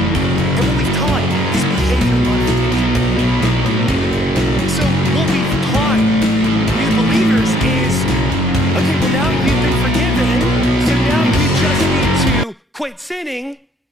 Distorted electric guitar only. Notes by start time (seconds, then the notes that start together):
Already playing: A2 E3 A3
0.14 F#2 C#3 F#3
0.84 C#3 F#3
1.30 C#3 F#3
1.55 F#2 C#3 F#3
1.77 C#3 F#3
2.01 B2 F#3 B3
2.72 F#3 B3
3.17 F#3 B3
3.40 B2 F#3 B3
3.64 F#3 B3
3.87 F#2 C#3 F#3
4.57 C#3 F#3
5.04 C#3 F#3
5.27 F#2 C#3 F#3
5.50 C#3 F#3
5.73 A2 E3 A3
6.44 E3 A3
6.91 E3 A3
7.14 A2 E3 A3
7.37 E3 A3
7.60 F#2 C#3 F#3
8.30 C#3 F#3
8.77 C#3 F#3
9.01 F#2 C#3 F#3
9.22 C#3 F#3
9.47 B2 F#3 B3
10.15 F#3 B3
10.62 F#3 B3
10.85 B2 F#3 B3
11.08 F#3 B3
11.31 F#2 C#3 F#3
11.55 C#3 F#3
11.79 F#2 C#3 F#3
12.02 C#3 F#3
12.25 F#2 C#3 F#3